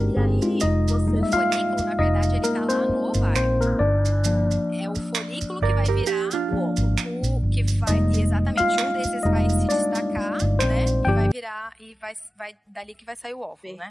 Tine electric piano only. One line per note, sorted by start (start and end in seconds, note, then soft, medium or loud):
0.00 0.43 G#3 medium
0.00 0.17 C4 medium
0.00 0.15 D4 soft
0.00 0.62 D#4 medium
0.00 0.63 F#4 medium
0.00 0.62 G4 medium
0.00 0.15 A#4 medium
0.17 0.40 C4 medium
0.17 0.40 G#4 medium
0.42 0.85 G#3 medium
0.42 0.85 F4 medium
0.61 1.06 D#4 medium
0.61 1.26 D#5 medium
1.06 1.69 G3 soft
1.06 1.69 G#3 soft
1.06 1.69 A#3 soft
1.06 1.69 D#4 soft
1.23 1.31 E5 medium
1.33 1.94 F4 medium
1.33 2.00 F5 medium
1.99 2.41 D#4 medium
1.99 2.45 D#5 loud
2.44 2.67 A#3 medium
2.44 2.69 A#4 medium
2.69 3.30 C4 medium
2.69 3.30 C5 medium
3.36 3.48 C4 medium
3.36 3.47 C5 medium
3.61 3.79 A#3 medium
3.61 3.80 A#4 medium
3.79 4.25 D4 medium
3.79 5.11 D5 medium
4.25 4.87 F3 medium
4.25 4.87 A#3 soft
4.25 4.88 D4 medium
6.51 6.93 F3 soft
6.51 6.93 A#3 soft
6.51 6.94 D4 medium
7.87 9.24 G3 soft
7.87 9.24 G#3 soft
7.87 9.24 A#3 soft
7.87 8.55 D#4 medium
7.87 8.54 D#5 medium
8.57 9.21 F4 medium
8.57 9.26 F5 medium
9.23 9.66 G3 medium
9.23 9.66 G#3 soft
9.23 9.66 A#3 soft
9.23 9.68 D#4 medium
9.23 9.70 D#5 medium
9.69 10.58 D4 medium
9.69 10.63 D5 medium
10.59 11.04 C4 medium
10.59 11.07 C5 medium
11.05 11.32 F3 medium
11.05 11.32 A#3 soft
11.05 11.32 D4 medium
11.05 11.32 G4 medium
11.05 11.32 G5 loud